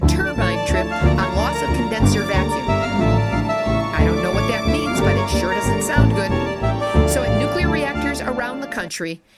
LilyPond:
<<
  \new Staff \with { instrumentName = "Violin section" } { \time 3/4 \key d \minor \tempo 4 = 182 a''2. | bes''2. | d'''4 bes''2 | a''2 cis'''4 |
d'''2. | bes''2 bes''4 | a''2 g''4 | f''2 a''4 |
a''8 r2 r8 | }
  \new Staff \with { instrumentName = "Bandoneon" } { \time 3/4 \key d \minor r8 d''8 cis''8 d''8 e''8 f''8 | d''8 cis''8 d''8 bes'4 r8 | r8 d''8 cis''8 d''8 e''8 f''8 | e''8 d''8 f''8 e''4 r8 |
r8 d''8 cis''8 d''8 e''8 f''8 | d''8 cis''8 d''8 bes'4 r8 | r8 d''8 cis''8 d''8 e''8 d''8~ | d''2 r4 |
f''8 r2 r8 | }
  \new Staff \with { instrumentName = "String section" } { \time 3/4 \key d \minor <f d' e'>8 r8 <f d' e'>8 r8 <f d' e'>8 r8 | <bes d' f'>8 r8 <bes d' f'>8 r8 <bes d' f'>8 r8 | <bes d' g'>8 r8 <bes d' g'>8 r8 <bes d' g'>8 r8 | <a d' f'>8 r8 <a d' f'>8 r8 <a cis' g'>8 r8 |
<f d' e'>8 r8 <f d' e'>8 r8 <f d' e'>8 r8 | <a bes g'>8 r8 <a bes g'>8 r8 <a bes g'>8 r8 | <a cis' g'>8 r8 <a cis' g'>8 r8 <a cis' g'>8 r8 | <a d' f'>8 r8 <a d' f'>8 r8 <a d' f'>8 r8 |
<a d' f'>8 r2 r8 | }
  \new Staff \with { instrumentName = "Upright piano" } { \clef bass \time 3/4 \key d \minor <d, d f a e'>8 r8 <a,, a, d f a e'>8 r8 <d, d f a e'>8 r8 | <d, d f bes f'>8 r8 <d, d f bes f'>8 r8 <d, d f bes f'>8 r8 | <g,, g, d g bes g'>8 r8 <d, d g bes g'>8 r8 <g,, g, d g bes g'>8 r32 fis,,32 g,,32 gis,,32 | <a,, a, d f a f'>8 r8 <a,, a, d f a f'>8 r8 <a,, a, cis g a e'>8 r8 |
<d, d f a e'>8 r8 <a,, a, d f a e'>8 r8 <d, d f a e'>8 r32 e,32 f,32 fis,32 | <g,, g, d a bes g'>8 r8 <d, d a bes g'>8 r8 <g,, g, d a bes g'>8 r8 | <a,, a, e a cis' g'>8 r8 <e,, e, e a cis' g'>8 r8 <a,, a, e a cis' g'>8 r8 | <d, d f a d' a'>8 r8 <a,, a, f a d' a'>8 r8 <d, d f a d' a'>8 r8 |
<d, d' f' a'>8 r2 r8 | }
  \new Staff \with { instrumentName = "Double bass" } { \clef bass \time 3/4 \key d \minor d,8 r8 a,,8 r8 d,8 r8 | d,8 r8 d,8 r8 d,8 r8 | g,,8 r8 d,8 r8 g,,8 g,,8 | a,,8 r8 a,,8 r8 a,,8 r8 |
d,8 r8 a,,8 r8 d,8 f,,8 | g,,8 r8 d,8 r8 g,,8 r8 | a,,8 r8 e,,8 r8 a,,8 r8 | d,8 r8 a,,8 r8 d,8 r8 |
d,8 r2 r8 | }
>>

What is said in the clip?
turbine trip on loss of condenser vacuum. I don't know what that means, but it sure doesn't sound good. So at nuclear reactors around the country,